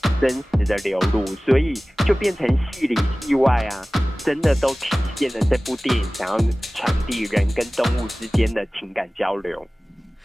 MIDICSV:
0, 0, Header, 1, 2, 480
1, 0, Start_track
1, 0, Tempo, 487805
1, 526, Time_signature, 4, 2, 24, 8
1, 8402, End_track
2, 0, Start_track
2, 0, Title_t, "Drums"
2, 46, Note_on_c, 9, 36, 112
2, 46, Note_on_c, 9, 39, 114
2, 144, Note_off_c, 9, 39, 0
2, 145, Note_off_c, 9, 36, 0
2, 286, Note_on_c, 9, 46, 102
2, 384, Note_off_c, 9, 46, 0
2, 526, Note_on_c, 9, 36, 112
2, 625, Note_off_c, 9, 36, 0
2, 650, Note_on_c, 9, 46, 58
2, 748, Note_off_c, 9, 46, 0
2, 766, Note_on_c, 9, 46, 99
2, 865, Note_off_c, 9, 46, 0
2, 1006, Note_on_c, 9, 36, 113
2, 1006, Note_on_c, 9, 39, 116
2, 1105, Note_off_c, 9, 36, 0
2, 1105, Note_off_c, 9, 39, 0
2, 1247, Note_on_c, 9, 46, 96
2, 1345, Note_off_c, 9, 46, 0
2, 1487, Note_on_c, 9, 36, 106
2, 1585, Note_off_c, 9, 36, 0
2, 1726, Note_on_c, 9, 46, 102
2, 1825, Note_off_c, 9, 46, 0
2, 1966, Note_on_c, 9, 36, 112
2, 1966, Note_on_c, 9, 39, 116
2, 2064, Note_off_c, 9, 39, 0
2, 2065, Note_off_c, 9, 36, 0
2, 2206, Note_on_c, 9, 46, 99
2, 2304, Note_off_c, 9, 46, 0
2, 2446, Note_on_c, 9, 36, 114
2, 2545, Note_off_c, 9, 36, 0
2, 2686, Note_on_c, 9, 46, 104
2, 2785, Note_off_c, 9, 46, 0
2, 2926, Note_on_c, 9, 36, 113
2, 2926, Note_on_c, 9, 39, 120
2, 3024, Note_off_c, 9, 39, 0
2, 3025, Note_off_c, 9, 36, 0
2, 3166, Note_on_c, 9, 46, 103
2, 3264, Note_off_c, 9, 46, 0
2, 3406, Note_on_c, 9, 36, 109
2, 3505, Note_off_c, 9, 36, 0
2, 3530, Note_on_c, 9, 39, 36
2, 3628, Note_off_c, 9, 39, 0
2, 3646, Note_on_c, 9, 46, 98
2, 3744, Note_off_c, 9, 46, 0
2, 3769, Note_on_c, 9, 46, 58
2, 3868, Note_off_c, 9, 46, 0
2, 3886, Note_on_c, 9, 36, 112
2, 3886, Note_on_c, 9, 39, 121
2, 3984, Note_off_c, 9, 36, 0
2, 3984, Note_off_c, 9, 39, 0
2, 4126, Note_on_c, 9, 46, 99
2, 4224, Note_off_c, 9, 46, 0
2, 4361, Note_on_c, 9, 70, 48
2, 4366, Note_on_c, 9, 36, 121
2, 4366, Note_on_c, 9, 42, 46
2, 4366, Note_on_c, 9, 49, 75
2, 4459, Note_off_c, 9, 70, 0
2, 4464, Note_off_c, 9, 36, 0
2, 4464, Note_off_c, 9, 42, 0
2, 4464, Note_off_c, 9, 49, 0
2, 4489, Note_on_c, 9, 46, 59
2, 4588, Note_off_c, 9, 46, 0
2, 4605, Note_on_c, 9, 70, 97
2, 4606, Note_on_c, 9, 46, 106
2, 4704, Note_off_c, 9, 46, 0
2, 4704, Note_off_c, 9, 70, 0
2, 4724, Note_on_c, 9, 70, 42
2, 4729, Note_on_c, 9, 42, 34
2, 4822, Note_off_c, 9, 70, 0
2, 4828, Note_off_c, 9, 42, 0
2, 4844, Note_on_c, 9, 70, 55
2, 4846, Note_on_c, 9, 36, 119
2, 4846, Note_on_c, 9, 39, 123
2, 4846, Note_on_c, 9, 42, 46
2, 4943, Note_off_c, 9, 70, 0
2, 4944, Note_off_c, 9, 36, 0
2, 4944, Note_off_c, 9, 39, 0
2, 4944, Note_off_c, 9, 42, 0
2, 4969, Note_on_c, 9, 42, 32
2, 5068, Note_off_c, 9, 42, 0
2, 5086, Note_on_c, 9, 46, 107
2, 5086, Note_on_c, 9, 70, 86
2, 5184, Note_off_c, 9, 46, 0
2, 5185, Note_off_c, 9, 70, 0
2, 5208, Note_on_c, 9, 70, 39
2, 5210, Note_on_c, 9, 42, 34
2, 5306, Note_off_c, 9, 70, 0
2, 5308, Note_off_c, 9, 42, 0
2, 5325, Note_on_c, 9, 70, 52
2, 5326, Note_on_c, 9, 36, 111
2, 5326, Note_on_c, 9, 42, 45
2, 5423, Note_off_c, 9, 70, 0
2, 5424, Note_off_c, 9, 36, 0
2, 5424, Note_off_c, 9, 42, 0
2, 5449, Note_on_c, 9, 70, 34
2, 5548, Note_off_c, 9, 70, 0
2, 5566, Note_on_c, 9, 46, 104
2, 5566, Note_on_c, 9, 70, 97
2, 5664, Note_off_c, 9, 46, 0
2, 5664, Note_off_c, 9, 70, 0
2, 5690, Note_on_c, 9, 42, 34
2, 5692, Note_on_c, 9, 70, 36
2, 5788, Note_off_c, 9, 42, 0
2, 5790, Note_off_c, 9, 70, 0
2, 5803, Note_on_c, 9, 70, 53
2, 5806, Note_on_c, 9, 36, 117
2, 5807, Note_on_c, 9, 39, 123
2, 5807, Note_on_c, 9, 42, 47
2, 5901, Note_off_c, 9, 70, 0
2, 5904, Note_off_c, 9, 36, 0
2, 5905, Note_off_c, 9, 39, 0
2, 5905, Note_off_c, 9, 42, 0
2, 5935, Note_on_c, 9, 70, 34
2, 6033, Note_off_c, 9, 70, 0
2, 6046, Note_on_c, 9, 46, 105
2, 6047, Note_on_c, 9, 70, 90
2, 6144, Note_off_c, 9, 46, 0
2, 6146, Note_off_c, 9, 70, 0
2, 6170, Note_on_c, 9, 42, 34
2, 6171, Note_on_c, 9, 70, 36
2, 6268, Note_off_c, 9, 42, 0
2, 6269, Note_off_c, 9, 70, 0
2, 6286, Note_on_c, 9, 36, 122
2, 6286, Note_on_c, 9, 42, 46
2, 6289, Note_on_c, 9, 70, 49
2, 6384, Note_off_c, 9, 42, 0
2, 6385, Note_off_c, 9, 36, 0
2, 6388, Note_off_c, 9, 70, 0
2, 6410, Note_on_c, 9, 42, 32
2, 6508, Note_off_c, 9, 42, 0
2, 6524, Note_on_c, 9, 70, 99
2, 6527, Note_on_c, 9, 46, 108
2, 6622, Note_off_c, 9, 70, 0
2, 6625, Note_off_c, 9, 46, 0
2, 6649, Note_on_c, 9, 70, 40
2, 6650, Note_on_c, 9, 42, 33
2, 6748, Note_off_c, 9, 42, 0
2, 6748, Note_off_c, 9, 70, 0
2, 6766, Note_on_c, 9, 36, 121
2, 6766, Note_on_c, 9, 39, 122
2, 6766, Note_on_c, 9, 42, 46
2, 6766, Note_on_c, 9, 70, 55
2, 6865, Note_off_c, 9, 36, 0
2, 6865, Note_off_c, 9, 39, 0
2, 6865, Note_off_c, 9, 42, 0
2, 6865, Note_off_c, 9, 70, 0
2, 6890, Note_on_c, 9, 42, 30
2, 6989, Note_off_c, 9, 42, 0
2, 7002, Note_on_c, 9, 70, 91
2, 7007, Note_on_c, 9, 46, 110
2, 7101, Note_off_c, 9, 70, 0
2, 7105, Note_off_c, 9, 46, 0
2, 7130, Note_on_c, 9, 42, 34
2, 7134, Note_on_c, 9, 70, 41
2, 7229, Note_off_c, 9, 42, 0
2, 7232, Note_off_c, 9, 70, 0
2, 7246, Note_on_c, 9, 36, 119
2, 7247, Note_on_c, 9, 42, 46
2, 7249, Note_on_c, 9, 70, 54
2, 7345, Note_off_c, 9, 36, 0
2, 7345, Note_off_c, 9, 42, 0
2, 7347, Note_off_c, 9, 70, 0
2, 7371, Note_on_c, 9, 70, 37
2, 7470, Note_off_c, 9, 70, 0
2, 7485, Note_on_c, 9, 70, 92
2, 7486, Note_on_c, 9, 46, 108
2, 7584, Note_off_c, 9, 70, 0
2, 7585, Note_off_c, 9, 46, 0
2, 7607, Note_on_c, 9, 70, 45
2, 7609, Note_on_c, 9, 46, 63
2, 7705, Note_off_c, 9, 70, 0
2, 7708, Note_off_c, 9, 46, 0
2, 7726, Note_on_c, 9, 39, 127
2, 7726, Note_on_c, 9, 42, 46
2, 7727, Note_on_c, 9, 36, 124
2, 7731, Note_on_c, 9, 70, 52
2, 7825, Note_off_c, 9, 36, 0
2, 7825, Note_off_c, 9, 39, 0
2, 7825, Note_off_c, 9, 42, 0
2, 7829, Note_off_c, 9, 70, 0
2, 7853, Note_on_c, 9, 70, 38
2, 7952, Note_off_c, 9, 70, 0
2, 7965, Note_on_c, 9, 70, 88
2, 7967, Note_on_c, 9, 46, 106
2, 8063, Note_off_c, 9, 70, 0
2, 8065, Note_off_c, 9, 46, 0
2, 8088, Note_on_c, 9, 70, 41
2, 8090, Note_on_c, 9, 42, 34
2, 8186, Note_off_c, 9, 70, 0
2, 8189, Note_off_c, 9, 42, 0
2, 8206, Note_on_c, 9, 70, 58
2, 8207, Note_on_c, 9, 36, 125
2, 8207, Note_on_c, 9, 42, 43
2, 8305, Note_off_c, 9, 36, 0
2, 8305, Note_off_c, 9, 42, 0
2, 8305, Note_off_c, 9, 70, 0
2, 8330, Note_on_c, 9, 46, 63
2, 8402, Note_off_c, 9, 46, 0
2, 8402, End_track
0, 0, End_of_file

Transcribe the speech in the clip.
真实的流露，所以就变成戏里戏外啊，真的都体现了这部电影想要传递人跟动物之间的情感交流。